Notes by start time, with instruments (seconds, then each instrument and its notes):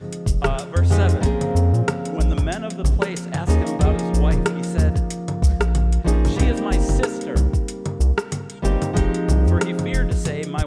Already playing: nylon-string guitar F3 G#3 C4 D#4 G4
0.13 closed hi-hat
0.26 analog synth bass F1, kick, shaker
0.43 analog synth bass D#1, cross-stick, low conga, shaker
0.59 closed hi-hat, shaker
0.76 analog synth bass F2, closed hi-hat
0.90 nylon-string guitar F3 G#3 C4 D#4 G4, low conga, shaker
1.09 closed hi-hat, shaker
1.20 analog synth bass A#1, nylon-string guitar F3 A#3 C4, kick, closed hi-hat, shaker
1.24 nylon-string guitar C#4 G#4
1.41 closed hi-hat, low conga
1.54 analog synth bass F2, shaker
1.72 analog synth bass A#2, shaker
1.88 cross-stick, closed hi-hat, low conga, shaker
2.05 closed hi-hat
2.19 analog synth bass A#1, shaker
2.38 kick, low conga, shaker
2.52 closed hi-hat, shaker
2.70 closed hi-hat
2.83 analog synth bass A#1, low conga, shaker
3.02 cross-stick, shaker
3.17 closed hi-hat, shaker
3.34 closed hi-hat, low conga
3.47 analog synth bass D#2, nylon-string guitar F3 A#3 C#4 D#4 G#4, shaker
3.67 closed hi-hat, shaker
3.79 analog synth bass D#2, nylon-string guitar F3 A#3 C#4, kick, closed hi-hat, low conga, shaker
3.83 nylon-string guitar D#4 G#4
3.99 closed hi-hat
4.13 analog synth bass A#1, shaker
4.31 analog synth bass D#1, low conga, shaker
4.46 cross-stick, closed hi-hat, shaker
4.63 closed hi-hat
4.77 analog synth bass D#2, low conga, shaker
4.96 kick, shaker
5.10 closed hi-hat, shaker
5.28 closed hi-hat, low conga
5.42 analog synth bass C#2, kick, shaker
5.59 analog synth bass A#1, cross-stick, closed hi-hat, shaker
5.75 closed hi-hat, low conga, shaker
5.93 closed hi-hat
6.04 analog synth bass A#1, nylon-string guitar F3 A#3 C#4 D#4 G#4, shaker
6.25 closed hi-hat, low conga, shaker
6.36 analog synth bass C2, nylon-string guitar G3 A#3 C4, kick, closed hi-hat, low conga
6.40 nylon-string guitar D#4 G4, shaker
6.57 closed hi-hat
6.70 analog synth bass G1, shaker
6.88 analog synth bass G1, low conga, shaker
7.03 cross-stick, closed hi-hat, shaker
7.21 closed hi-hat
7.35 analog synth bass C2, low conga, shaker
7.53 kick, shaker
7.68 closed hi-hat, shaker
7.86 closed hi-hat, low conga
8.00 analog synth bass C2, shaker
8.18 cross-stick, shaker
8.32 closed hi-hat, low conga, shaker
8.50 closed hi-hat
8.62 analog synth bass G1, nylon-string guitar G3 A#3 C4 D#4 G4, shaker
8.82 closed hi-hat, low conga, shaker
8.93 analog synth bass F1, nylon-string guitar F3 G#3 C4, kick, closed hi-hat
8.97 nylon-string guitar D#4 G4, shaker
9.14 closed hi-hat
9.28 analog synth bass C2, low conga, shaker
9.46 analog synth bass F2, shaker
9.61 cross-stick, closed hi-hat, shaker
9.79 closed hi-hat, low conga
9.93 analog synth bass F1, shaker
10.11 kick, shaker
10.25 closed hi-hat, low conga, shaker
10.43 closed hi-hat
10.58 analog synth bass F1, kick, shaker